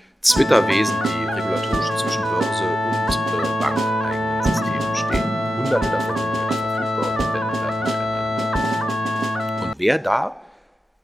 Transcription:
0.30 9.73 A2 medium
0.30 9.73 A3 medium
0.30 0.36 B4 medium
0.36 0.71 A4 medium
0.36 concert bass drum soft
0.36 snare medium
0.54 snare medium
0.71 1.01 C#5 loud
0.71 snare medium
0.88 snare medium
1.01 1.28 E5 loud
1.01 1.04 F#5 loud
1.01 snare medium
1.28 1.39 F#5 medium
1.28 1.32 G#5 medium
1.39 1.73 E5 loud
1.39 snare soft
1.56 snare medium
1.73 1.89 D5 loud
1.73 concert bass drum soft
1.73 snare medium
1.89 2.23 C#5 medium
1.89 snare soft
2.07 snare medium
2.23 2.40 B4 medium
2.23 snare soft
2.40 3.08 A4 medium
2.40 snare medium
2.92 snare medium
3.08 3.39 C#5 loud
3.08 concert bass drum soft
3.08 snare medium
3.26 snare medium
3.39 3.67 C#5 loud
3.39 3.43 E5 loud
3.43 snare medium
3.60 snare medium
3.67 3.71 E5 medium
3.71 3.77 C#5 medium
3.77 4.01 B4 loud
3.77 snare loud
4.01 4.11 B4 medium
4.01 4.05 C#5 medium
4.11 4.40 A4 medium
4.11 snare soft
4.40 4.45 B4 medium
4.45 4.58 A4 medium
4.45 concert bass drum medium
4.45 snare medium
4.58 4.62 E5 medium
4.62 4.96 C#5 medium
4.62 snare soft
4.80 snare medium
4.96 5.10 D5 medium
4.96 snare soft
5.10 5.72 E5 loud
5.10 5.14 F#5 loud
5.10 concert bass drum medium
5.10 snare medium
5.65 snare medium
5.72 5.81 B4 medium
5.72 5.75 F#5 medium
5.81 6.10 A4 medium
5.81 concert bass drum soft
5.81 snare medium
5.99 snare medium
6.10 6.15 D5 medium
6.15 6.49 C#5 loud
6.15 snare medium
6.33 snare medium
6.49 6.78 E5 loud
6.49 snare medium
6.78 6.82 F#5 medium
6.82 7.16 E5 medium
6.82 snare soft
7.02 snare medium
7.16 7.34 D5 medium
7.16 concert bass drum soft
7.16 snare medium
7.34 7.42 C#5 medium
7.42 7.49 B4 medium
7.49 7.69 C#5 medium
7.53 snare medium
7.69 7.82 E5 medium
7.69 snare soft
7.82 8.54 E5 loud
7.82 7.86 F#5 loud
7.87 snare loud
8.38 snare medium
8.54 8.81 A4 medium
8.54 concert bass drum soft
8.54 snare medium
8.72 snare medium
8.81 8.88 D5 medium
8.88 9.36 C#5 loud
8.88 snare medium
9.05 snare medium
9.22 snare medium
9.36 9.40 F#5 medium
9.36 snare soft
9.40 9.73 E5 medium
9.57 snare soft

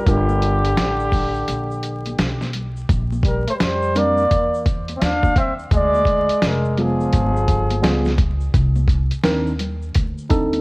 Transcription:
0.00 0.10 A#4 medium
0.06 0.74 G1 loud
0.06 2.54 D3 medium
0.06 0.60 G3 medium
0.06 0.60 D4 medium
0.06 0.60 F4 medium
0.06 2.55 G4 loud
0.06 0.61 A#4 medium
0.06 kick loud
0.06 closed hi-hat medium
0.06 shaker medium
0.29 high conga medium
0.29 shaker soft
0.42 closed hi-hat medium
0.42 high conga soft
0.42 shaker soft
0.65 closed hi-hat soft
0.65 shaker soft
0.77 1.45 A1 medium
0.77 snare loud
0.77 closed hi-hat medium
0.77 low conga medium
0.77 shaker medium
1.00 shaker soft
1.12 kick medium
1.12 open hi-hat medium
1.12 low conga medium
1.12 shaker soft
1.35 shaker soft
1.48 2.15 A#1 medium
1.48 closed hi-hat medium
1.48 high conga soft
1.48 shaker soft
1.71 shaker soft
1.83 closed hi-hat medium
1.83 shaker soft
2.06 closed hi-hat soft
2.06 high conga medium
2.06 shaker soft
2.19 2.86 B1 medium
2.19 snare loud
2.19 closed hi-hat medium
2.19 shaker medium
2.41 snare soft
2.41 high conga medium
2.41 shaker soft
2.53 closed hi-hat medium
2.53 low conga medium
2.53 shaker soft
2.76 shaker soft
2.89 3.44 A#1 loud
2.89 kick loud
2.89 closed hi-hat medium
2.89 shaker medium
3.12 high conga medium
3.12 shaker medium
3.23 3.45 G3 medium
3.23 3.46 A#4 medium
3.23 kick medium
3.23 closed hi-hat medium
3.23 shaker soft
3.47 3.51 A3 medium
3.47 3.53 C5 medium
3.47 muted upright bass stroke soft
3.47 closed hi-hat medium
3.47 shaker soft
3.54 3.59 G3 medium
3.54 3.64 B4 medium
3.59 4.27 F2 medium
3.59 3.97 G3 medium
3.59 4.00 C5 medium
3.59 snare loud
3.59 closed hi-hat loud
3.59 shaker medium
3.82 shaker soft
3.95 4.22 G3 medium
3.95 4.66 A#3 medium
3.95 4.23 C4 medium
3.95 4.23 D4 medium
3.95 4.23 A#4 medium
3.95 4.67 D5 loud
3.95 closed hi-hat medium
3.95 low conga medium
3.95 shaker medium
4.17 shaker soft
4.31 4.98 E2 medium
4.31 kick medium
4.31 closed hi-hat medium
4.31 high conga soft
4.31 shaker medium
4.54 shaker medium
4.66 kick medium
4.66 closed hi-hat medium
4.66 shaker soft
4.88 closed hi-hat soft
4.88 high conga medium
4.88 shaker soft
4.96 5.04 C4 medium
4.96 5.05 E5 medium
5.01 5.68 D#2 medium
5.01 5.37 D4 loud
5.01 5.38 F5 loud
5.01 snare loud
5.01 closed hi-hat medium
5.01 shaker medium
5.23 kick medium
5.23 high conga medium
5.23 shaker soft
5.36 5.53 C4 medium
5.36 5.55 E5 medium
5.36 kick loud
5.36 closed hi-hat medium
5.36 low conga medium
5.36 shaker soft
5.59 shaker medium
5.71 6.26 D2 loud
5.71 6.44 G#3 medium
5.71 kick loud
5.71 closed hi-hat medium
5.71 shaker medium
5.76 6.48 D5 loud
5.94 high conga medium
5.94 shaker soft
6.05 kick medium
6.05 closed hi-hat medium
6.05 shaker soft
6.29 muted upright bass stroke soft
6.29 closed hi-hat medium
6.29 shaker soft
6.42 7.09 F1 medium
6.42 6.81 G#3 medium
6.42 snare loud
6.42 closed hi-hat medium
6.42 shaker medium
6.47 6.83 A#4 medium
6.65 shaker soft
6.77 8.20 F3 medium
6.77 7.31 G#3 medium
6.77 7.31 B3 medium
6.77 7.31 F4 medium
6.77 7.32 G#4 medium
6.77 closed hi-hat medium
6.77 low conga medium
6.77 shaker soft
6.82 8.21 G#4 medium
7.00 shaker soft
7.12 7.80 G1 loud
7.12 kick medium
7.12 closed hi-hat medium
7.12 high conga soft
7.12 shaker medium
7.36 shaker soft
7.48 kick medium
7.48 closed hi-hat medium
7.48 shaker soft
7.71 closed hi-hat soft
7.71 high conga medium
7.71 shaker soft
7.82 8.50 C#2 medium
7.82 8.10 G3 medium
7.82 8.11 B3 medium
7.82 8.11 F4 medium
7.82 8.11 G#4 medium
7.82 snare loud
7.82 closed hi-hat loud
7.82 shaker medium
8.05 snare soft
8.05 high conga medium
8.05 shaker medium
8.18 kick loud
8.18 closed hi-hat medium
8.18 low conga medium
8.18 shaker soft
8.40 shaker soft
8.54 9.09 C2 loud
8.54 kick loud
8.54 closed hi-hat medium
8.54 shaker medium
8.75 high conga medium
8.75 shaker soft
8.88 kick medium
8.88 closed hi-hat medium
8.88 shaker soft
9.11 muted upright bass stroke soft
9.11 closed hi-hat soft
9.11 shaker soft
9.23 9.92 D#2 medium
9.23 9.51 D#3 medium
9.23 9.52 C4 medium
9.23 9.52 D4 medium
9.23 9.52 A#4 medium
9.23 snare loud
9.23 closed hi-hat medium
9.23 shaker medium
9.47 shaker soft
9.59 closed hi-hat medium
9.59 low conga medium
9.59 shaker medium
9.82 shaker soft
9.95 10.60 D2 medium
9.95 kick medium
9.95 closed hi-hat loud
9.95 high conga soft
9.95 shaker medium
10.18 shaker medium
10.29 10.60 C4 medium
10.29 10.60 D4 medium
10.29 10.60 D#4 medium
10.29 10.60 A4 medium
10.29 kick medium
10.29 closed hi-hat medium
10.29 shaker medium
10.53 closed hi-hat soft
10.53 high conga medium
10.53 shaker soft

